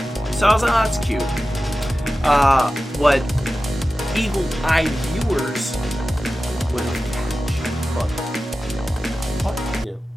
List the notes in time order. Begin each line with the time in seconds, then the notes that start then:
Already playing: G#3 B3 D#4 F#4 A#4 D#5 G#5
0.15 G#1, closed hi-hat
0.24 snare
0.33 closed hi-hat
0.42 cross-stick
0.50 kick, closed hi-hat
0.59 cross-stick, closed hi-hat
0.68 G#1, snare, closed hi-hat
0.77 cross-stick
0.85 closed hi-hat, open hi-hat
1.03 kick, closed hi-hat
1.11 closed hi-hat
1.20 B3 D#4 G#4 A#4, cross-stick, snare, closed hi-hat
1.29 snare, closed hi-hat
1.37 snare, closed hi-hat
1.46 snare
1.55 snare, closed hi-hat
1.64 G1, snare, closed hi-hat
1.72 cross-stick, snare, closed hi-hat
1.81 snare, closed hi-hat
1.90 F#1, kick, closed hi-hat
1.99 closed hi-hat
2.07 D#1, snare, closed hi-hat
2.16 kick
2.25 snare, closed hi-hat, open hi-hat
2.33 snare
2.42 G#1 B4, kick, closed hi-hat
2.50 snare, closed hi-hat
2.59 B3 D#4 G#4 A#4, closed hi-hat, ride
2.68 closed hi-hat
2.77 snare, closed hi-hat
2.94 G#1, closed hi-hat, ride
3.01 D#5, snare
3.12 closed hi-hat
3.21 cross-stick
3.29 kick, closed hi-hat, ride
3.38 cross-stick, closed hi-hat
3.47 G#1, snare, closed hi-hat
3.56 cross-stick
3.64 closed hi-hat, open hi-hat, ride
3.81 kick, closed hi-hat
3.90 closed hi-hat
3.99 B3 D#4 G#4 A#4, cross-stick, snare, closed hi-hat, ride
4.08 snare, closed hi-hat
4.17 snare, closed hi-hat
4.25 snare
4.34 closed hi-hat, ride
4.51 cross-stick, snare, closed hi-hat
4.68 kick, closed hi-hat, ride
4.78 snare, closed hi-hat
4.86 G#1, snare, closed hi-hat
4.95 snare, closed hi-hat
5.00 snare, closed hi-hat
5.04 closed hi-hat, open hi-hat, ride
5.21 G#1, kick, closed hi-hat
5.30 snare, closed hi-hat
5.39 B3 D#4 G#4 A#4, closed hi-hat, ride
5.47 closed hi-hat
5.56 snare, closed hi-hat
5.72 G#1, closed hi-hat, ride
5.82 snare
5.91 closed hi-hat
6.00 cross-stick
6.08 kick, closed hi-hat, ride
6.17 cross-stick, closed hi-hat
6.25 B1, snare, closed hi-hat
6.35 cross-stick
6.43 closed hi-hat, open hi-hat, ride
6.60 D#2, kick, closed hi-hat
6.70 closed hi-hat
6.78 B3 D#4 G#4 A#4, cross-stick, snare, closed hi-hat, ride
6.87 snare, closed hi-hat
6.95 G#1, snare, closed hi-hat
7.05 snare
7.13 closed hi-hat, ride
7.31 cross-stick, closed hi-hat
7.48 D#2, kick, closed hi-hat, ride
7.57 snare, closed hi-hat
7.65 snare, closed hi-hat
7.74 snare
7.83 cross-stick, closed hi-hat, open hi-hat, ride
8.00 G#1 C#5, kick, closed hi-hat
8.09 snare, closed hi-hat
8.18 B3 D#4 G#4 A#4, closed hi-hat, ride
8.27 closed hi-hat
8.34 snare, closed hi-hat
8.52 G#1, closed hi-hat, ride
8.59 F#5, snare
8.69 closed hi-hat
8.79 cross-stick
8.88 kick, closed hi-hat, ride
8.96 cross-stick, closed hi-hat
9.04 G#1, snare, closed hi-hat
9.14 cross-stick
9.22 closed hi-hat, open hi-hat, ride
9.40 kick, closed hi-hat
9.49 closed hi-hat
9.57 B3 D#4 G#4 A#4, cross-stick, snare, closed hi-hat, ride
9.66 snare, closed hi-hat
9.75 snare, closed hi-hat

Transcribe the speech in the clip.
So I was like, oh, that's cute. Uh, what eagle-eyed viewers would have catched, Caught. caught. Yeah.